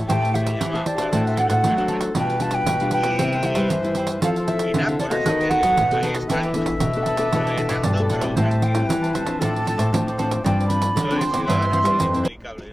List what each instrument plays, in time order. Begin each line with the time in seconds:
0.08 nylon-string guitar A2 A3 E4 G4 C5, clarinet G4, cavaquinho G4 C5 E5 A5, flute G5, pandeiro
0.21 cavaquinho C5 E5 A5, pandeiro
0.33 nylon-string guitar E4 G4 C5, flute E5, muted cavaquinho stroke, pandeiro
0.47 pandeiro
0.61 nylon-string guitar E3, pandeiro
0.73 nylon-string guitar E4 G4 C5, cavaquinho C5 E5 A5, pandeiro
0.85 cavaquinho G4 C5 E5 A5, flute D5, pandeiro
0.96 nylon-string guitar D4 F#4 C5, cavaquinho C5 E5 A5, pandeiro
1.11 nylon-string guitar A2 A3, cavaquinho D4 A4 C5 F#5, clarinet A4, pandeiro
1.25 cavaquinho A4 C5 F#5, flute E5, pandeiro
1.36 nylon-string guitar D4 F#4 C5, flute F#5, muted cavaquinho stroke, pandeiro
1.48 nylon-string guitar A2, cavaquinho A4 C5 F#5, flute F#5, pandeiro
1.64 nylon-string guitar F#3 A3, pandeiro
1.76 nylon-string guitar D4 F#4 C5, cavaquinho A4 C5 F#5, pandeiro
1.88 cavaquinho D4 A4 C5 F#5, pandeiro
2.00 cavaquinho A4 C5 F#5, pandeiro
2.15 nylon-string guitar B2 G3 D4 F4, cavaquinho D4 G4 B4 F5, clarinet B4, flute G5, pandeiro
2.29 cavaquinho G4 B4 F5, pandeiro
2.40 nylon-string guitar G3 D4 F4, flute A5, muted cavaquinho stroke, pandeiro
2.51 flute G5, pandeiro
2.66 nylon-string guitar B2, pandeiro
2.80 nylon-string guitar G3 D4 F4, cavaquinho G4 B4 F5, pandeiro
2.91 cavaquinho D4 G4 B4 F5, flute G5, pandeiro
3.03 nylon-string guitar G3 B3 E4, cavaquinho G4 B4 F5, pandeiro
3.18 nylon-string guitar C3, cavaquinho G4 B4 C5 E5, clarinet C5, pandeiro
3.33 cavaquinho B4 C5 E5, pandeiro
3.43 nylon-string guitar G3 E4, flute E5, muted cavaquinho stroke, pandeiro
3.55 nylon-string guitar G3, cavaquinho B4 C5 E5, pandeiro
3.70 nylon-string guitar G2 E3, pandeiro
3.83 nylon-string guitar G3 E4, cavaquinho B4 E5, pandeiro
3.88 cavaquinho C5
3.95 cavaquinho G4 B4 C5, pandeiro
3.99 cavaquinho E5
4.07 cavaquinho B4 E5, pandeiro
4.11 cavaquinho C5
4.21 nylon-string guitar F3 C4 E4 A4, cavaquinho E4 A4 C5, clarinet A4, flute F5, pandeiro
4.26 cavaquinho F5
4.36 cavaquinho A4 C5 F5, pandeiro
4.47 nylon-string guitar C4 E4 A4, flute E5, muted cavaquinho stroke, pandeiro
4.59 pandeiro
4.74 nylon-string guitar C3 D3, pandeiro
4.88 nylon-string guitar C4 E4 A4, cavaquinho A4 C5 F5, pandeiro
4.99 cavaquinho E4 A4 C5 F5, flute D5, pandeiro
5.09 nylon-string guitar B3 F#4 A4, cavaquinho A4 C5 F5, flute D#5, pandeiro
5.25 nylon-string guitar D#3, cavaquinho D#4 A4 B4 D#5, clarinet B4, pandeiro
5.39 cavaquinho A4 B4 D#5, pandeiro
5.49 nylon-string guitar B3 F#4 A4, flute F#5, muted cavaquinho stroke, pandeiro
5.63 nylon-string guitar F#3, cavaquinho A4 B4 D#5, pandeiro
5.77 nylon-string guitar B2 D#3, pandeiro
5.91 nylon-string guitar B3 F#4 A4, cavaquinho A4 B4 D#5, pandeiro
6.03 cavaquinho D#4 A4 B4 D#5, pandeiro
6.15 cavaquinho A4 B4 D#5, pandeiro
6.20 clarinet D#5
6.27 nylon-string guitar E3 B3 D4, cavaquinho E4 A4 B4, clarinet E5, flute G5, pandeiro
6.32 nylon-string guitar A4, cavaquinho D5
6.43 cavaquinho A4 B4 D5, pandeiro
6.53 nylon-string guitar B3 D4 A4, flute E5, muted cavaquinho stroke, pandeiro
6.66 pandeiro
6.80 nylon-string guitar B2, pandeiro
6.93 nylon-string guitar B3 D4 A4, cavaquinho B4 D5, pandeiro
6.98 cavaquinho A4
7.03 cavaquinho E4, flute A5, pandeiro
7.08 cavaquinho A4 B4 D5
7.17 nylon-string guitar B3 D4 A4, cavaquinho A4 B4 D5, pandeiro
7.33 nylon-string guitar B2 E3 B3 D4 A4, cavaquinho E4 A4 B4 D5, pandeiro
7.47 cavaquinho A4 B4 D5, pandeiro
7.57 nylon-string guitar B3 D4 A4, muted cavaquinho stroke, pandeiro
7.69 nylon-string guitar B2, cavaquinho A4 B4 D5, pandeiro
7.83 nylon-string guitar G2 B2, clarinet D5, pandeiro
7.97 nylon-string guitar B3 D4 A4, cavaquinho A4 B4 D5, pandeiro
8.08 nylon-string guitar A2, cavaquinho E4 A4 B4, clarinet D5, pandeiro
8.13 cavaquinho D5
8.21 nylon-string guitar G3 C4 E4, cavaquinho A4 B4 D5, pandeiro
8.36 nylon-string guitar A2, cavaquinho G4 C5 E5 A5, clarinet C5, pandeiro
8.40 flute E5
8.50 cavaquinho C5 E5 A5, pandeiro
8.62 flute G5, pandeiro
8.74 nylon-string guitar G3 C4 E4, pandeiro
8.88 nylon-string guitar E3, clarinet B4, pandeiro
9.02 cavaquinho C5 E5 A5, pandeiro
9.13 nylon-string guitar G3 C4 E4, cavaquinho G4 C5 E5 A5, flute A5, pandeiro
9.25 nylon-string guitar F3 C4 D4, cavaquinho C5 E5 A5, pandeiro
9.39 nylon-string guitar A2, cavaquinho F4 A4 C5 D5, clarinet A4, flute A5, pandeiro
9.55 cavaquinho A4 D5, pandeiro
9.65 nylon-string guitar F3 C4 D4, pandeiro
9.78 nylon-string guitar A2, cavaquinho A4 C5 D5, pandeiro
9.93 nylon-string guitar A2 F3 C4 D4, clarinet C5, pandeiro
10.07 cavaquinho A4 C5 D5, pandeiro
10.18 nylon-string guitar F3 C4 D4, cavaquinho F4 A4 C5 D5, pandeiro
10.29 cavaquinho A4 C5 D5, pandeiro
10.44 nylon-string guitar G2 F3 C4 D4, cavaquinho F4 G4 C5 D5, clarinet D5, flute G5, pandeiro
10.59 cavaquinho G4 C5 D5, pandeiro
10.68 nylon-string guitar F3 C4 D4, flute B5, muted cavaquinho stroke, pandeiro
10.82 pandeiro
10.96 nylon-string guitar D3, pandeiro
11.09 nylon-string guitar F3 C4 D4, cavaquinho G4 C5 D5, pandeiro
11.18 cavaquinho F4 G4, flute C6, pandeiro
11.22 cavaquinho C5 D5
11.31 nylon-string guitar E3 B3 C4, cavaquinho G4 C5 D5, pandeiro
11.44 nylon-string guitar G2, cavaquinho E4 C5, clarinet E5, flute C6
11.49 cavaquinho B4 E5, pandeiro
11.62 cavaquinho B4 C5 E5, pandeiro
11.73 nylon-string guitar E3 B3 C4, muted cavaquinho stroke, pandeiro
11.84 nylon-string guitar G3, cavaquinho B4 C5 E5, pandeiro
11.92 clarinet D5
11.99 nylon-string guitar F2 G2, clarinet C5, pandeiro
12.13 nylon-string guitar E3 C4, cavaquinho B4 C5 E5, pandeiro
12.23 cavaquinho E4 C5, pandeiro